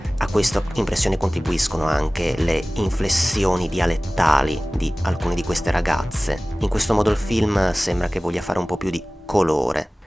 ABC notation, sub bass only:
X:1
M:4/4
L:1/16
Q:"Swing 16ths" 1/4=128
K:Em
V:1 name="Sub bass" clef=bass
z E,,, E,,, z3 E,,, z3 E,, z3 D,,, z | z E,,, E,,, z3 E,,, z3 E,, z3 D,,, z | z E,,, E,,, z3 E,,, z3 E,, z3 D,,, z | z E,,, E,,, z3 E,,, z3 E,,, z3 E,, z |
E,,, z2 E,,,2 z8 z3 |]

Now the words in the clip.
A questa impressione contribuiscono anche le inflessioni dialettali di alcune di queste ragazze. In questo modo il film sembra che voglia fare un po' più di colore.